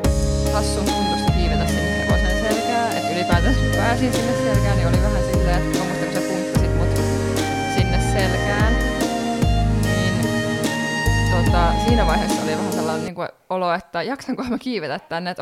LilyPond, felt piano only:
<<
  \new Staff \with { instrumentName = "Felt piano" } { \time 4/4 \key aes \major \tempo 4 = 74 <des' ees' aes' des'' ees''>8 <des' ees' aes' des'' ees''>8 <des' ees' aes' des'' ees''>8 <des' ees' aes' des'' ees''>8 <des' ees' aes' des'' f''>8 <des' ees' aes' des'' ees''>8 <des' ees' aes' des'' ees''>8 <des' ees' aes' des'' f''>8 | <c' ees' aes' c'' ees''>8 <c' ees' aes' c'' f''>8 <c' ees' aes' c'' f''>8 <c' ees' aes' c'' ees''>8 <c' ees' aes' c'' ees''>8 <c' ees' aes' c'' ees''>8 <c' ees' aes' c'' f''>8 <c' ees' aes' c'' ees''>8 | <bes ees' g' bes' ees''>8 <bes ees' g' bes' ees''>8 <bes ees' g' bes' ees''>8 <bes ees' g' bes' ees''>8 <bes ees' g' bes' f''>8 <bes ees' g' bes' f''>8 <bes ees' g' bes' c''>8 <bes ees' aes' bes' ees''>8~ | <bes ees' aes' bes' ees''>8 <bes ees' aes' bes' ees''>8 <bes ees' aes' bes' des''>8 <bes ees' aes' bes' f''>8 <bes ees' aes' bes' ees''>8 <bes ees' aes' bes' des''>8 <bes ees' aes' bes' ees''>8 <bes ees' aes' bes' ees''>8 | }
  \new Staff \with { instrumentName = "Felt piano" } { \clef bass \time 4/4 \key aes \major aes,4. r2 r8 | <aes, ees>4. r2 r8 | <g, g>4. r2 <aes, ees>8~ | <aes, ees>4 r2. | }
>>